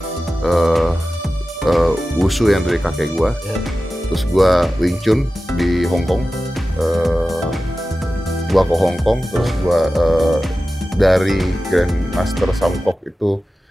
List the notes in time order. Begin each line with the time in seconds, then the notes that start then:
Already playing: D5 D6
0.03 E3 B3 E4 G4 E5, open hi-hat
0.16 E2, closed hi-hat
0.28 E3 B3 E4 G4 E5, kick, closed hi-hat
0.52 E2 E3 B3 E4 G4 E5, open hi-hat
0.65 closed hi-hat
0.75 kick, snare, closed hi-hat
0.89 E2
1.00 open hi-hat
1.13 closed hi-hat
1.24 D2, kick, closed hi-hat
1.48 open hi-hat
1.62 A1 D3 C4 F4 A4 D5, closed hi-hat
1.72 D3 C4 F4 A4 D5, kick, snare, closed hi-hat
1.97 D3 C4 F4 A4 D5, open hi-hat
2.10 D2, closed hi-hat
2.21 D3 C4 F4 A4 D5, kick, closed hi-hat
2.45 D2 D3 C4 F4 A4 D5, open hi-hat
2.58 closed hi-hat
2.69 kick, snare, closed hi-hat
2.83 D2
2.94 open hi-hat
3.07 closed hi-hat
3.18 A1, kick, closed hi-hat
3.42 open hi-hat
3.55 E1 A2 C4 G4 A4 E5, closed hi-hat
3.66 A2 C4 G4 A4, kick, snare, closed hi-hat
3.90 A2 C4 G4 A4 E5, open hi-hat
4.04 A1, closed hi-hat
4.15 A2 C4 G4 A4 E5, kick, closed hi-hat
4.28 open hi-hat
4.39 A1 A2 C4 G4 A4 E5, open hi-hat
4.52 closed hi-hat
4.63 kick, snare, closed hi-hat
4.76 A1
4.87 open hi-hat
5.00 closed hi-hat
5.11 C2 G5 G6, kick, closed hi-hat, tambourine
5.35 open hi-hat, tambourine, high conga
5.49 G1 C3 C4 G4 B4 E5, closed hi-hat, tambourine
5.59 C3 C4 G4 B4 E5, kick, snare, closed hi-hat, tambourine
5.73 high conga
5.84 C3 C4 G4 B4 E5, open hi-hat, tambourine
5.97 C2, closed hi-hat, tambourine
6.08 C3 C4 G4 B4 E5, kick, closed hi-hat, tambourine
6.22 high conga
6.32 C2 C3 C4 G4 B4 E5, open hi-hat, tambourine
6.46 closed hi-hat, tambourine
6.56 kick, snare, closed hi-hat, tambourine, high conga
6.70 E2
6.81 open hi-hat, tambourine
6.93 closed hi-hat, tambourine, high conga
7.05 E2, kick, closed hi-hat, tambourine
7.29 open hi-hat, tambourine, high conga
7.42 B1 E3 B3 E4 G4 E5, closed hi-hat, tambourine
7.53 E3 B3 E4 G4 E5, kick, snare, closed hi-hat, tambourine
7.66 tambourine, high conga
7.77 E3 B3 E4 G4 E5, open hi-hat, tambourine
7.91 E2, closed hi-hat, tambourine
8.02 E3 B3 E4 G4 E5, kick, closed hi-hat, tambourine
8.16 high conga
8.26 E2 E3 B3 E4 G4 E5, open hi-hat, tambourine
8.39 closed hi-hat, tambourine
8.50 kick, snare, closed hi-hat, tambourine, high conga
8.63 E2
8.74 open hi-hat, tambourine
8.87 closed hi-hat, tambourine, high conga
8.99 D2, kick, closed hi-hat, tambourine
9.23 open hi-hat, tambourine, high conga
9.36 A1 D3 C4 F4 A4 D5, closed hi-hat, tambourine
9.46 kick, snare, closed hi-hat, tambourine
9.60 high conga
9.71 D3 C4 F4 A4 D5, open hi-hat, tambourine
9.84 D2, closed hi-hat, tambourine
9.95 D3 C4 F4 A4 D5, kick, closed hi-hat, tambourine
10.09 high conga
10.19 D2 D3 C4 F4 A4 D5, open hi-hat, tambourine
10.33 closed hi-hat, tambourine
10.43 kick, snare, closed hi-hat, tambourine, high conga
10.57 D2
10.68 open hi-hat, tambourine
10.81 closed hi-hat, tambourine, high conga
10.92 A1, kick, closed hi-hat, tambourine
11.05 tambourine
11.16 open hi-hat, tambourine, high conga
11.29 E1 A2 C4 G4 A4 E5, kick, closed hi-hat
11.40 A2 C4 G4 A4 E5, kick, snare, closed hi-hat, tambourine
11.53 tambourine, high conga
11.65 A2 C4 G4 A4 E5, open hi-hat, tambourine
11.78 A1, closed hi-hat, tambourine
11.88 A2 C4 G4 A4 E5, kick, closed hi-hat, tambourine
12.01 tambourine, high conga
12.13 A1 A2 C4 G4 A4 E5, snare, open hi-hat, tambourine
12.26 closed hi-hat, tambourine
12.37 kick, snare, closed hi-hat, tambourine, high conga
12.50 A1, tambourine
12.61 C3 C4 G4 A4 E5, open hi-hat, tambourine
12.74 closed hi-hat, tambourine, high conga
12.86 E5 E6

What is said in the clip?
uh, uh, wushu yang dari kakek gue. ya. Terus gua Wing Chun di Hong Kong. Eh, gua ke Hong Kong, terus Hmm. gua eh, dari Grandmaster Samkok itu